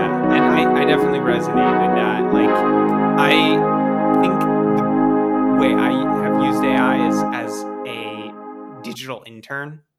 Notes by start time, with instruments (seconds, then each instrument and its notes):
Already playing: analog synth pad D#3 F#3 B3 F#4
0.10 synth arpeggio sound F#4
0.23 analog synth bass B1, analog polysynth F#3 B3 D#4 F#4, synth arpeggio sound D#4, analog synth pad G#4
0.49 analog synth bass B1, synth arpeggio sound F4
0.62 analog synth bass B1, synth arpeggio sound D#4
0.89 analog synth bass B1, synth arpeggio sound C#4
1.02 analog synth bass B1, synth arpeggio sound D#4
1.28 analog synth bass B1, synth arpeggio sound F4
1.54 analog synth bass B1, analog polysynth F#3 B3 D#4 F#4, synth arpeggio sound D#4
1.67 analog synth bass B1
1.80 analog synth bass B1
1.93 synth arpeggio sound F4
2.06 analog synth bass F#1
2.19 synth arpeggio sound F#4
2.32 analog synth bass G#1, analog synth pad D#3 G#3 C4 G#4, analog polysynth G#3 C4 D#4 G#4, synth arpeggio sound G#3
2.36 synth arpeggio sound C4 D#4
2.44 synth arpeggio sound G#4